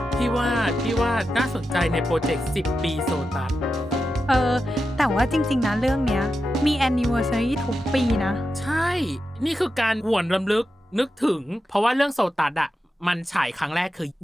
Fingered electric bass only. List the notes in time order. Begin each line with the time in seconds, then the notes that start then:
0.13 C#2
0.54 G#1
0.97 F#1
1.38 G#1
1.81 A#1
2.23 B1
2.47 D2
2.65 D#2
3.07 F2
3.31 F#2
3.50 D#2
3.91 F1
4.16 G1
4.34 G#1
4.76 C2
5.01 A#1
5.20 G#1
5.63 A#1
5.88 C2
6.08 C#2
6.56 D#2
7.04 C#2
7.33 B1
7.56 F#1
7.86 F1
8.10 F#1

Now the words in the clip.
พี่ว่าพี่ว่าน่าสนใจในโปรเจกต์สิบปีโซตัสเออแต่ว่าจริง ๆ นะเรื่องเนี้ย มี anniversary ทุกปีนะ嗯ใช่ นี่คือการหวนรำลึกนึกถึง เพราะว่าเรื่องโซตัสอะมันฉายครั้งแรกคือ